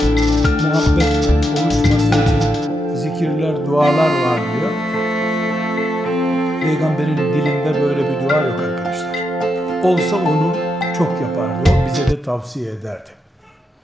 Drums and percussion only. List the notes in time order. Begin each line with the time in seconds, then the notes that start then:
0.00 closed hi-hat
0.03 closed hi-hat, shaker
0.17 claves, shaker
0.22 shaker
0.27 shaker
0.32 shaker
0.37 shaker
0.41 kick, closed hi-hat, shaker
0.59 closed hi-hat, shaker
0.73 shaker
0.76 shaker
0.78 closed hi-hat, shaker
0.80 shaker
0.82 shaker
0.85 kick, shaker
1.00 closed hi-hat, claves, shaker
1.04 closed hi-hat
1.07 closed hi-hat
1.11 closed hi-hat
1.14 closed hi-hat
1.22 shaker
1.43 closed hi-hat, shaker
1.56 closed hi-hat, shaker
1.70 closed hi-hat, shaker
1.84 kick, claves, shaker
1.91 closed hi-hat
1.99 shaker
2.12 cross-stick, closed hi-hat, shaker
2.26 kick, closed hi-hat, shaker
2.41 shaker
2.54 closed hi-hat
2.62 shaker
3.24 claves
4.09 claves
4.93 claves
5.77 claves
6.61 claves
7.46 claves
8.29 claves
9.14 claves
9.98 claves
10.82 claves
11.65 kick, closed hi-hat, claves, shaker
11.94 shaker
12.07 kick, shaker